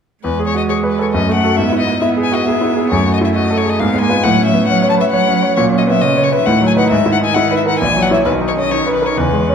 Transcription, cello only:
0.24 1.15 G#3 soft
1.14 1.58 A3 soft
1.58 2.02 B3 soft
2.02 2.46 B3 soft
2.47 2.93 B3 soft
2.92 3.82 A3 soft
3.81 4.24 B3 soft
4.24 4.67 F#3 soft
4.69 5.12 F#3 soft
5.14 5.57 F#3 soft
5.57 6.03 F#3 soft
6.01 6.46 C#3 soft
6.46 7.82 D#3 soft
7.80 8.25 E3 soft
8.26 9.18 D#3 soft
9.16 9.42 C#3 soft
9.41 9.55 E3 soft

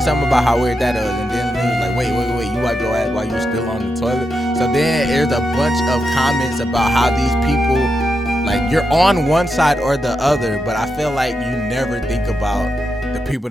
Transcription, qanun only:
0.00 0.30 B3 medium
0.00 0.11 G4 medium
0.05 0.55 F#4 medium
0.31 0.80 B3 medium
0.55 1.05 F#4 medium
0.80 1.29 B3 medium
1.05 1.79 F#4 medium
1.29 1.54 B3 medium
1.54 2.04 B3 medium
1.79 2.28 F#4 medium
2.04 2.54 B3 medium
2.28 2.79 F#4 medium
2.54 3.05 B3 medium
2.80 3.55 F#4 medium
3.05 3.36 B3 medium
3.30 3.80 A#3 medium
3.55 4.05 F#4 medium
3.80 4.30 A#3 medium
4.05 4.55 F#4 medium
4.30 4.79 A#3 medium
4.56 5.29 F#4 medium
4.80 5.04 A#3 medium
5.05 5.54 A#3 medium
5.30 5.78 F#4 medium
5.54 6.02 A#3 medium
5.79 6.27 F#4 medium
6.02 6.51 A#3 medium
6.28 7.07 F#4 medium
6.52 6.75 A#3 medium
6.75 7.25 A#3 medium
7.01 7.51 G4 medium
7.26 7.75 A#3 medium
7.51 8.00 G4 medium
7.75 8.25 A#3 medium
8.00 8.81 G4 medium
8.26 8.56 A#3 medium
8.50 9.01 B3 medium
8.75 9.26 G#4 medium
9.01 9.51 B3 medium
9.26 9.77 G#4 medium
9.52 10.02 B3 medium
9.77 10.52 G#4 medium
10.03 10.77 B3 medium
10.27 12.01 G#3 medium
10.52 11.02 G#4 medium
10.77 11.27 B3 medium
11.02 11.52 G#4 medium
11.28 11.77 B3 medium
11.53 12.27 G#4 medium
11.77 12.52 B3 medium
12.03 13.32 G#3 medium
12.28 12.77 G#4 medium
12.52 13.02 B3 medium
12.78 13.26 G#4 medium
13.02 13.32 B3 medium
13.27 13.32 G#4 medium

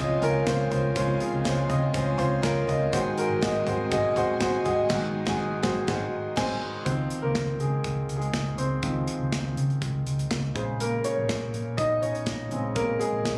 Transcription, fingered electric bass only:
0.00 0.18 C#2 loud
0.23 0.43 C#2 loud
0.47 0.67 C#2 loud
0.71 0.92 C#2 loud
0.96 1.16 C#2 medium
1.33 1.43 C#2 medium
1.45 1.66 C#2 medium
1.70 1.90 C#3 medium
1.94 2.15 C#2 medium
2.19 2.39 C#2 loud
2.43 2.64 C#2 loud
2.68 2.88 C#2 medium
2.93 3.13 G#1 medium
3.29 3.40 G#1 medium
3.42 3.62 G#1 loud
3.66 3.93 G#2 medium
3.92 4.12 G#1 loud
4.15 4.36 G#1 loud
4.41 4.61 G#1 loud
4.66 4.86 G#1 loud
4.90 5.06 G#1 medium
5.27 5.43 G#1 loud
5.63 5.80 G#1 loud
5.88 6.05 G#1 loud
6.37 6.54 G#1 loud
6.86 7.06 C#2 medium
7.23 7.33 C#2 medium
7.59 7.80 C#3 medium
7.85 8.05 C#2 medium
8.09 8.29 C#2 medium
8.33 8.54 C#2 medium
8.58 8.78 C#2 medium
8.83 9.03 C#2 medium
9.19 9.30 C#2 medium
9.57 9.83 C#3 medium
9.82 10.02 C#2 medium
10.06 10.26 C#2 medium
10.56 10.96 A#1 medium
11.18 11.27 A#1 medium
11.29 11.49 A#1 medium
11.54 11.74 A#2 medium
11.78 11.98 A#1 medium
12.03 12.23 A#1 medium
12.27 12.47 A#1 medium
12.52 12.72 A#1 medium
12.76 12.96 A#1 medium
13.13 13.23 A#1 medium
13.25 13.37 A#1 medium

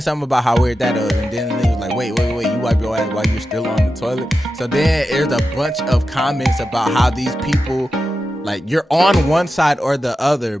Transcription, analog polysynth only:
0.83 1.21 G3 medium
0.83 1.21 C#4 medium
0.83 1.22 D#4 medium
0.83 1.22 A#4 loud
1.50 2.11 G3 medium
1.50 2.11 C#4 medium
1.50 2.11 D#4 medium
1.50 2.11 C5 medium
2.44 2.87 G3 medium
2.44 2.87 C4 medium
2.44 2.87 D#4 medium
2.44 2.87 A#4 medium
2.97 3.36 G3 medium
2.97 3.36 C4 medium
2.97 3.36 D#4 medium
2.97 3.36 C5 medium
3.64 4.25 G3 medium
3.64 4.26 C4 medium
3.64 4.26 D#4 medium
3.64 4.26 F4 medium
4.71 4.85 G3 medium
4.71 4.85 C4 medium
4.71 4.85 D#4 medium
4.71 4.85 A#4 loud
5.12 5.50 G3 medium
5.12 5.50 C#4 medium
5.12 5.50 D#4 medium
5.12 5.50 A#4 loud
5.78 6.40 G3 medium
5.78 6.40 C#4 medium
5.78 6.40 D#4 medium
5.78 6.40 A#4 medium
6.86 7.09 G3 medium
6.86 7.09 C#4 medium
6.86 7.09 D#4 medium
6.86 7.09 A#4 medium
7.26 7.64 G3 medium
7.26 7.64 C#4 medium
7.26 7.64 D#4 medium
7.26 7.64 A#4 medium
7.93 8.54 G3 medium
7.93 8.54 C#4 medium
7.93 8.54 D#4 medium
7.93 8.54 A#4 medium
9.00 9.13 G3 loud
9.00 9.13 C#4 medium
9.00 9.14 D#4 medium
9.00 9.12 A#4 loud
9.14 9.39 G#3 medium
9.14 9.39 C4 medium
9.14 9.39 G4 medium
9.14 9.39 A#4 medium

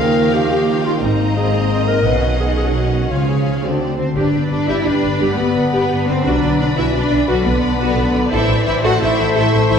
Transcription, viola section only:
0.00 1.00 A#3 medium
1.03 2.06 C4 soft
2.07 3.61 C#4 soft
3.64 3.99 A3 soft
4.16 4.33 G4 soft
4.16 6.21 B4 soft
4.34 4.41 G4 soft
4.51 4.58 D4 soft
4.68 4.85 G4 medium
4.86 4.93 G4 soft
5.03 5.10 D4 soft
5.20 5.37 G4 soft
5.38 5.45 G4 soft
5.56 5.63 D4 soft
5.72 5.88 G4 medium
5.90 5.97 G4 soft
6.07 6.14 D4 soft
6.25 6.41 F#4 medium
6.25 8.28 B4 soft
6.43 6.50 F#4 soft
6.60 6.67 D4 soft
6.78 6.93 F#4 medium
6.94 7.01 F#4 soft
7.11 7.18 D4 medium
7.27 7.44 F#4 medium
7.45 7.52 F#4 soft
7.62 7.69 D4 soft
7.80 7.96 F#4 medium
7.97 8.04 F#4 medium
8.14 8.21 D4 medium
8.31 8.47 A4 medium
8.31 9.78 C5 medium
8.48 8.55 A4 medium
8.66 8.73 E4 medium
8.84 8.99 A4 medium
9.01 9.08 A4 medium
9.18 9.25 E4 medium
9.35 9.51 A4 medium
9.52 9.60 A4 medium
9.69 9.77 E4 medium

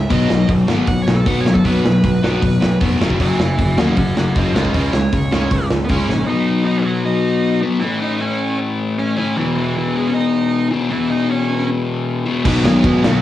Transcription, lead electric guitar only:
0.00 0.11 E5 loud
0.12 0.49 D#5 medium
0.88 1.00 F#5 loud
1.02 1.14 C#5 loud
1.15 1.27 A4 medium
1.27 1.39 F#5 loud
1.41 1.52 C#5 loud
1.53 1.65 A4 medium
1.66 2.78 B4 loud
3.21 3.39 E5 loud
3.21 3.39 G#5 loud
3.40 3.57 E5 medium
3.40 3.58 G#5 medium
3.60 3.77 E5 medium
3.60 3.78 G#5 medium
3.78 3.96 A#4 medium
3.78 3.97 F#5 loud
3.97 4.15 A#4 medium
3.97 4.17 F#5 medium
4.18 4.35 A#4 medium
4.18 4.36 F#5 loud
4.36 4.54 F#4 medium
4.36 4.54 D#5 medium
4.55 4.73 B4 medium
4.55 4.74 D#5 medium
4.75 4.93 B4 medium
4.75 4.94 D#5 medium
4.94 5.69 C#5 loud
5.85 5.90 B3 medium
5.90 6.08 C#4 medium
5.90 6.08 C#5 medium
6.10 6.26 C#4 medium
6.10 6.28 C#5 medium
6.26 6.64 D#4 loud
6.26 6.64 D#5 medium
6.65 6.85 D#4 loud
6.65 6.84 D#5 medium
6.84 7.04 F#3 medium
6.84 7.04 F#4 loud
7.04 7.63 D#4 loud
7.04 7.59 D#5 medium
7.80 8.00 E3 medium
7.80 8.01 E4 loud
8.01 8.21 D#4 medium
8.01 8.20 D#5 medium
8.21 8.57 C#4 medium
8.21 8.58 C#5 medium
8.99 9.17 C#4 medium
8.99 9.16 C#5 medium
9.17 9.38 C#4 medium
9.17 9.35 C#5 medium
9.37 9.55 E3 medium
9.37 9.57 E4 loud
9.56 9.74 E3 medium
9.56 9.77 E4 medium
9.77 9.94 E3 medium
9.77 9.96 E4 loud
9.95 10.06 G#3 medium
9.95 10.08 G#4 loud
10.06 10.14 C#4 medium
10.14 10.69 D#4 loud
10.14 10.68 D#5 medium
10.91 11.09 E3 medium
10.91 11.12 E4 loud
11.10 11.32 D#4 medium
11.10 11.28 D#5 medium
11.31 11.69 C#4 medium
11.31 11.66 C#5 medium
12.65 13.00 G#3 medium
12.65 13.04 G#4 loud
13.04 13.22 F#3 medium
13.04 13.22 F#4 loud

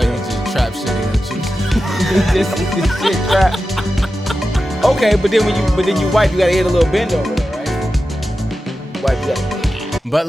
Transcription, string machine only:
0.00 4.23 G3 medium
0.00 8.47 D5 medium
0.00 8.47 F#5 medium
0.00 4.23 B5 medium
4.27 8.48 D4 medium
4.27 8.48 C6 medium
9.08 9.99 G3 medium
9.08 9.99 D5 medium
9.08 9.99 F#5 medium
9.08 9.99 B5 loud

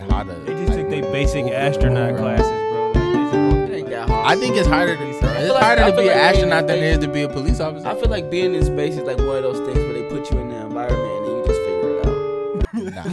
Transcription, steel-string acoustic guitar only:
0.00 0.10 G2 medium
0.09 0.62 A2 medium
0.09 2.35 C#4 medium
0.47 1.60 G4 medium
0.67 1.20 A3 medium
1.03 2.35 C#5 medium
1.24 1.77 A2 medium
1.61 2.36 G4 medium
1.81 2.17 B2 medium
2.17 2.38 A2 medium
2.38 2.90 G2 medium
2.38 2.95 A4 loud
2.74 2.94 F4 soft
2.96 3.30 D3 medium
2.96 3.14 F4 loud
3.14 3.33 D4 medium
3.31 3.50 D3 soft
3.31 3.64 G4 loud
3.51 4.04 D3 medium
3.86 4.28 F4 soft
4.07 4.60 D3 medium
4.07 4.28 A4 loud
4.28 4.47 G4 loud
4.45 4.65 G3 medium
4.49 4.85 C5 medium
4.65 5.17 D2 medium
4.65 6.92 D4 medium
4.87 5.23 A4 loud
5.23 5.75 D3 medium
5.23 5.60 D5 loud
5.58 6.14 F#4 soft
5.58 7.30 D5 loud
5.78 6.31 A2 medium
6.14 6.71 F#4 soft
6.34 6.87 D3 medium
6.71 7.29 F#4 soft
6.91 7.44 D2 medium
6.91 9.16 D4 medium
7.30 8.41 F#4 soft
7.50 8.01 D3 medium
7.85 8.96 C5 medium
8.05 8.58 A2 medium
8.42 9.17 F#4 soft
8.61 9.14 D3 medium
8.97 9.16 C5 medium
9.17 9.71 D2 medium
9.17 9.75 G#4 medium
9.53 10.10 D4 soft
9.74 10.27 D3 medium
9.74 11.25 A4 medium
10.10 10.70 D4 soft
10.32 10.85 A2 medium
10.70 11.82 D4 soft
10.91 11.43 D3 medium
10.91 12.04 C5 loud
11.27 11.48 F#4 soft
11.45 11.99 D2 medium
11.49 12.05 A4 medium
11.82 12.65 D4 soft
12.03 12.56 D3 medium
12.03 12.62 G#4 medium
12.60 12.65 A2 medium

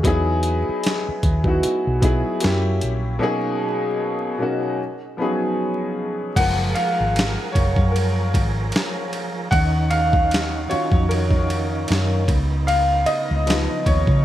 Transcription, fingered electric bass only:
0.05 0.62 E2 medium
0.69 muted fingered electric bass stroke soft
1.09 muted fingered electric bass stroke soft
1.24 1.60 D#2 medium
1.65 muted fingered electric bass stroke soft
1.87 2.22 B1 medium
2.44 2.79 F#2 loud
2.83 3.18 A#1 medium
6.38 6.73 F#1 loud
7.00 7.35 G#1 medium
7.56 7.76 F#1 medium
7.77 8.37 F#2 medium
8.35 8.71 G#1 medium
9.53 10.67 D#2 loud
10.72 muted fingered electric bass stroke soft
10.93 11.85 F2 medium
11.90 12.26 F#2 medium
12.29 13.04 C#2 loud
13.31 13.66 C#2 loud
13.88 14.07 D#2 medium
14.08 14.24 C#3 medium

